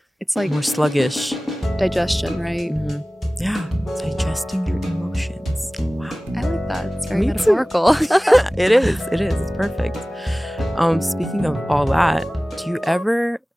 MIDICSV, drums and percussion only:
0, 0, Header, 1, 2, 480
1, 0, Start_track
1, 0, Tempo, 639659
1, 1222, Time_signature, 4, 2, 24, 8
1, 9784, End_track
2, 0, Start_track
2, 0, Title_t, "Drums"
2, 268, Note_on_c, 9, 38, 64
2, 343, Note_off_c, 9, 38, 0
2, 386, Note_on_c, 9, 38, 69
2, 461, Note_off_c, 9, 38, 0
2, 507, Note_on_c, 9, 38, 70
2, 582, Note_off_c, 9, 38, 0
2, 627, Note_on_c, 9, 38, 80
2, 702, Note_off_c, 9, 38, 0
2, 748, Note_on_c, 9, 38, 87
2, 823, Note_off_c, 9, 38, 0
2, 870, Note_on_c, 9, 38, 76
2, 945, Note_off_c, 9, 38, 0
2, 988, Note_on_c, 9, 38, 89
2, 1063, Note_off_c, 9, 38, 0
2, 1107, Note_on_c, 9, 38, 87
2, 1182, Note_off_c, 9, 38, 0
2, 1221, Note_on_c, 9, 36, 104
2, 1221, Note_on_c, 9, 42, 91
2, 1223, Note_on_c, 9, 62, 47
2, 1296, Note_off_c, 9, 36, 0
2, 1296, Note_off_c, 9, 42, 0
2, 1298, Note_off_c, 9, 62, 0
2, 1461, Note_on_c, 9, 42, 64
2, 1465, Note_on_c, 9, 62, 47
2, 1536, Note_off_c, 9, 42, 0
2, 1540, Note_off_c, 9, 62, 0
2, 1578, Note_on_c, 9, 36, 82
2, 1653, Note_off_c, 9, 36, 0
2, 1698, Note_on_c, 9, 42, 70
2, 1698, Note_on_c, 9, 63, 66
2, 1710, Note_on_c, 9, 37, 94
2, 1773, Note_off_c, 9, 42, 0
2, 1773, Note_off_c, 9, 63, 0
2, 1785, Note_off_c, 9, 37, 0
2, 1938, Note_on_c, 9, 42, 68
2, 2013, Note_off_c, 9, 42, 0
2, 2171, Note_on_c, 9, 42, 80
2, 2246, Note_off_c, 9, 42, 0
2, 2415, Note_on_c, 9, 42, 65
2, 2421, Note_on_c, 9, 36, 76
2, 2491, Note_off_c, 9, 42, 0
2, 2496, Note_off_c, 9, 36, 0
2, 2664, Note_on_c, 9, 42, 70
2, 2667, Note_on_c, 9, 37, 104
2, 2667, Note_on_c, 9, 63, 66
2, 2739, Note_off_c, 9, 42, 0
2, 2742, Note_off_c, 9, 37, 0
2, 2742, Note_off_c, 9, 63, 0
2, 2786, Note_on_c, 9, 36, 86
2, 2789, Note_on_c, 9, 63, 70
2, 2861, Note_off_c, 9, 36, 0
2, 2864, Note_off_c, 9, 63, 0
2, 2904, Note_on_c, 9, 46, 43
2, 2979, Note_off_c, 9, 46, 0
2, 3143, Note_on_c, 9, 36, 99
2, 3144, Note_on_c, 9, 42, 88
2, 3147, Note_on_c, 9, 62, 48
2, 3218, Note_off_c, 9, 36, 0
2, 3219, Note_off_c, 9, 42, 0
2, 3222, Note_off_c, 9, 62, 0
2, 3264, Note_on_c, 9, 37, 30
2, 3339, Note_off_c, 9, 37, 0
2, 3383, Note_on_c, 9, 42, 66
2, 3390, Note_on_c, 9, 62, 44
2, 3458, Note_off_c, 9, 42, 0
2, 3465, Note_off_c, 9, 62, 0
2, 3499, Note_on_c, 9, 36, 91
2, 3574, Note_off_c, 9, 36, 0
2, 3620, Note_on_c, 9, 42, 75
2, 3624, Note_on_c, 9, 63, 72
2, 3632, Note_on_c, 9, 37, 80
2, 3695, Note_off_c, 9, 42, 0
2, 3699, Note_off_c, 9, 63, 0
2, 3707, Note_off_c, 9, 37, 0
2, 3861, Note_on_c, 9, 36, 83
2, 3863, Note_on_c, 9, 42, 64
2, 3937, Note_off_c, 9, 36, 0
2, 3938, Note_off_c, 9, 42, 0
2, 4094, Note_on_c, 9, 42, 76
2, 4097, Note_on_c, 9, 64, 68
2, 4105, Note_on_c, 9, 36, 87
2, 4169, Note_off_c, 9, 42, 0
2, 4172, Note_off_c, 9, 64, 0
2, 4180, Note_off_c, 9, 36, 0
2, 4336, Note_on_c, 9, 42, 65
2, 4341, Note_on_c, 9, 36, 76
2, 4345, Note_on_c, 9, 62, 31
2, 4412, Note_off_c, 9, 42, 0
2, 4416, Note_off_c, 9, 36, 0
2, 4420, Note_off_c, 9, 62, 0
2, 4581, Note_on_c, 9, 63, 63
2, 4585, Note_on_c, 9, 42, 80
2, 4587, Note_on_c, 9, 37, 100
2, 4656, Note_off_c, 9, 63, 0
2, 4660, Note_off_c, 9, 42, 0
2, 4662, Note_off_c, 9, 37, 0
2, 4703, Note_on_c, 9, 63, 66
2, 4778, Note_off_c, 9, 63, 0
2, 4820, Note_on_c, 9, 42, 59
2, 4821, Note_on_c, 9, 36, 95
2, 4895, Note_off_c, 9, 42, 0
2, 4896, Note_off_c, 9, 36, 0
2, 5060, Note_on_c, 9, 62, 49
2, 5062, Note_on_c, 9, 42, 92
2, 5135, Note_off_c, 9, 62, 0
2, 5137, Note_off_c, 9, 42, 0
2, 5185, Note_on_c, 9, 37, 28
2, 5260, Note_off_c, 9, 37, 0
2, 5302, Note_on_c, 9, 42, 70
2, 5306, Note_on_c, 9, 62, 49
2, 5377, Note_off_c, 9, 42, 0
2, 5381, Note_off_c, 9, 62, 0
2, 5418, Note_on_c, 9, 36, 82
2, 5493, Note_off_c, 9, 36, 0
2, 5538, Note_on_c, 9, 42, 68
2, 5542, Note_on_c, 9, 63, 76
2, 5550, Note_on_c, 9, 37, 90
2, 5613, Note_off_c, 9, 42, 0
2, 5617, Note_off_c, 9, 63, 0
2, 5625, Note_off_c, 9, 37, 0
2, 5780, Note_on_c, 9, 42, 66
2, 5855, Note_off_c, 9, 42, 0
2, 6014, Note_on_c, 9, 42, 86
2, 6089, Note_off_c, 9, 42, 0
2, 6257, Note_on_c, 9, 42, 66
2, 6261, Note_on_c, 9, 36, 73
2, 6269, Note_on_c, 9, 62, 29
2, 6332, Note_off_c, 9, 42, 0
2, 6336, Note_off_c, 9, 36, 0
2, 6344, Note_off_c, 9, 62, 0
2, 6506, Note_on_c, 9, 42, 79
2, 6507, Note_on_c, 9, 63, 68
2, 6508, Note_on_c, 9, 37, 101
2, 6581, Note_off_c, 9, 42, 0
2, 6582, Note_off_c, 9, 63, 0
2, 6583, Note_off_c, 9, 37, 0
2, 6625, Note_on_c, 9, 63, 75
2, 6627, Note_on_c, 9, 36, 78
2, 6700, Note_off_c, 9, 63, 0
2, 6702, Note_off_c, 9, 36, 0
2, 6743, Note_on_c, 9, 42, 62
2, 6818, Note_off_c, 9, 42, 0
2, 6982, Note_on_c, 9, 42, 85
2, 6983, Note_on_c, 9, 36, 112
2, 6988, Note_on_c, 9, 62, 43
2, 7057, Note_off_c, 9, 42, 0
2, 7058, Note_off_c, 9, 36, 0
2, 7063, Note_off_c, 9, 62, 0
2, 7222, Note_on_c, 9, 42, 73
2, 7231, Note_on_c, 9, 62, 41
2, 7297, Note_off_c, 9, 42, 0
2, 7306, Note_off_c, 9, 62, 0
2, 7341, Note_on_c, 9, 36, 88
2, 7416, Note_off_c, 9, 36, 0
2, 7461, Note_on_c, 9, 42, 65
2, 7465, Note_on_c, 9, 63, 67
2, 7473, Note_on_c, 9, 37, 87
2, 7536, Note_off_c, 9, 42, 0
2, 7540, Note_off_c, 9, 63, 0
2, 7548, Note_off_c, 9, 37, 0
2, 7704, Note_on_c, 9, 36, 89
2, 7705, Note_on_c, 9, 42, 64
2, 7779, Note_off_c, 9, 36, 0
2, 7780, Note_off_c, 9, 42, 0
2, 7942, Note_on_c, 9, 64, 66
2, 7949, Note_on_c, 9, 36, 81
2, 7952, Note_on_c, 9, 38, 46
2, 8017, Note_off_c, 9, 64, 0
2, 8024, Note_off_c, 9, 36, 0
2, 8027, Note_off_c, 9, 38, 0
2, 8186, Note_on_c, 9, 48, 57
2, 8261, Note_off_c, 9, 48, 0
2, 8426, Note_on_c, 9, 47, 85
2, 8427, Note_on_c, 9, 63, 68
2, 8501, Note_off_c, 9, 47, 0
2, 8502, Note_off_c, 9, 63, 0
2, 8546, Note_on_c, 9, 45, 71
2, 8549, Note_on_c, 9, 63, 66
2, 8621, Note_off_c, 9, 45, 0
2, 8624, Note_off_c, 9, 63, 0
2, 8668, Note_on_c, 9, 43, 89
2, 8743, Note_off_c, 9, 43, 0
2, 8787, Note_on_c, 9, 43, 78
2, 8862, Note_off_c, 9, 43, 0
2, 8906, Note_on_c, 9, 42, 76
2, 8908, Note_on_c, 9, 36, 103
2, 8981, Note_off_c, 9, 42, 0
2, 8983, Note_off_c, 9, 36, 0
2, 9031, Note_on_c, 9, 37, 27
2, 9106, Note_off_c, 9, 37, 0
2, 9150, Note_on_c, 9, 42, 64
2, 9225, Note_off_c, 9, 42, 0
2, 9265, Note_on_c, 9, 36, 81
2, 9340, Note_off_c, 9, 36, 0
2, 9385, Note_on_c, 9, 42, 68
2, 9397, Note_on_c, 9, 37, 75
2, 9460, Note_off_c, 9, 42, 0
2, 9472, Note_off_c, 9, 37, 0
2, 9629, Note_on_c, 9, 42, 60
2, 9704, Note_off_c, 9, 42, 0
2, 9784, End_track
0, 0, End_of_file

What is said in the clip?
It's like more sluggish. Digestion, right? Mm-hmm. Yeah, digesting your emotions. Wow, I like that. It's very Me metaphorical. yeah, it is. It is. It's perfect. Um, speaking of all that, do you ever